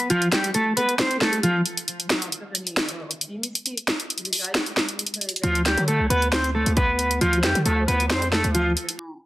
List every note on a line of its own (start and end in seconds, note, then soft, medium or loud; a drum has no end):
0.10 0.27 F3 medium
0.10 0.27 F4 loud
0.10 closed hi-hat medium
0.22 closed hi-hat medium
0.32 0.50 G3 medium
0.32 0.49 G4 medium
0.32 snare loud
0.32 clap medium
0.32 closed hi-hat medium
0.44 closed hi-hat medium
0.54 0.72 A3 medium
0.54 0.71 A4 medium
0.54 closed hi-hat medium
0.77 0.94 B3 medium
0.77 0.94 B4 medium
0.77 closed hi-hat medium
0.89 closed hi-hat medium
0.99 1.16 C4 medium
0.99 1.16 C5 medium
0.99 snare loud
0.99 clap medium
0.99 closed hi-hat medium
1.11 closed hi-hat medium
1.21 1.39 A3 medium
1.21 1.38 A4 medium
1.21 snare medium
1.21 clap medium
1.33 closed hi-hat medium
1.43 1.61 F3 medium
1.43 1.60 F4 medium
1.43 closed hi-hat medium
1.66 closed hi-hat medium
1.77 closed hi-hat medium
1.88 closed hi-hat medium
2.00 closed hi-hat medium
2.10 snare loud
2.10 clap medium
2.10 closed hi-hat medium
2.22 closed hi-hat medium
2.32 closed hi-hat medium
2.55 closed hi-hat medium
2.67 closed hi-hat medium
2.77 snare loud
2.77 clap medium
2.77 closed hi-hat medium
2.89 closed hi-hat medium
3.11 closed hi-hat medium
3.21 closed hi-hat medium
3.43 closed hi-hat medium
3.55 closed hi-hat medium
3.66 closed hi-hat medium
3.77 closed hi-hat medium
3.88 snare loud
3.88 clap medium
3.88 closed hi-hat medium
4.00 closed hi-hat medium
4.10 closed hi-hat medium
4.18 closed hi-hat medium
4.25 closed hi-hat soft
4.33 open hi-hat medium
4.44 closed hi-hat medium
4.55 snare loud
4.55 clap medium
4.55 closed hi-hat medium
4.66 closed hi-hat medium
4.77 snare medium
4.77 clap medium
4.89 closed hi-hat medium
4.99 closed hi-hat medium
5.07 closed hi-hat medium
5.14 closed hi-hat medium
5.21 closed hi-hat medium
5.29 closed hi-hat medium
5.36 closed hi-hat medium
5.43 5.76 D2 loud
5.43 5.61 F3 medium
5.43 5.60 F4 loud
5.43 closed hi-hat medium
5.55 closed hi-hat medium
5.66 5.83 G3 medium
5.66 5.83 G4 medium
5.66 snare loud
5.66 clap medium
5.66 closed hi-hat medium
5.77 6.01 D3 loud
5.77 closed hi-hat medium
5.88 6.05 A3 medium
5.88 6.05 A4 medium
5.88 closed hi-hat medium
6.00 6.10 C2 loud
6.10 6.64 D2 loud
6.10 6.28 B3 medium
6.10 6.27 B4 medium
6.10 closed hi-hat medium
6.22 closed hi-hat medium
6.32 6.50 C4 medium
6.32 6.49 C5 medium
6.32 snare loud
6.32 clap medium
6.32 closed hi-hat medium
6.44 closed hi-hat medium
6.55 6.72 A3 medium
6.55 6.72 A4 medium
6.66 7.19 D2 loud
6.66 closed hi-hat medium
6.77 7.19 B3 medium
6.77 7.19 B4 medium
6.77 kick medium
6.77 closed hi-hat medium
6.99 closed hi-hat medium
7.11 closed hi-hat medium
7.21 7.45 D2 loud
7.21 7.39 F3 medium
7.21 7.38 F4 loud
7.21 closed hi-hat medium
7.33 closed hi-hat medium
7.43 7.55 F2 loud
7.43 7.61 G3 medium
7.43 7.60 G4 medium
7.43 snare loud
7.43 clap medium
7.43 closed hi-hat medium
7.55 7.65 D3 loud
7.55 closed hi-hat medium
7.66 7.87 D2 loud
7.66 7.83 A3 medium
7.66 7.83 A4 medium
7.66 closed hi-hat medium
7.88 8.12 D2 loud
7.88 8.05 B3 medium
7.88 8.05 B4 medium
7.88 closed hi-hat medium
8.00 closed hi-hat medium
8.10 8.42 F2 loud
8.10 8.28 C4 medium
8.10 8.27 C5 medium
8.10 snare loud
8.10 clap medium
8.10 closed hi-hat medium
8.22 closed hi-hat medium
8.32 8.50 A3 medium
8.32 8.49 A4 medium
8.32 snare medium
8.32 clap medium
8.44 8.76 D2 loud
8.44 closed hi-hat medium
8.54 8.72 F3 medium
8.54 8.71 F4 medium
8.54 closed hi-hat medium
8.77 closed hi-hat medium
8.89 closed hi-hat medium